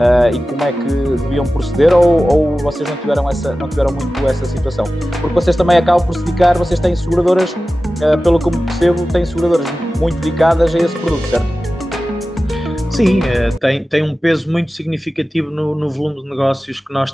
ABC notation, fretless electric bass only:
X:1
M:4/4
L:1/16
Q:"Swing 16ths" 1/4=106
K:G#m
V:1 name="Fretless electric bass" clef=bass
D,,2 z4 z D,, G,,,6- G,,, z | G,,,2 z4 z D,,2 z A,,,2 z G,,,3- | G,,,4- G,,, z2 D,,2 z G,,,4 z G,,,- | G,,,2 z4 z D,,2 z G,,,3 z D,,2- |
D,,2 z4 z D,,2 z4 z G,,, z | G,,,2 z4 z D,,2 z A,,,2 z G,,,3 |]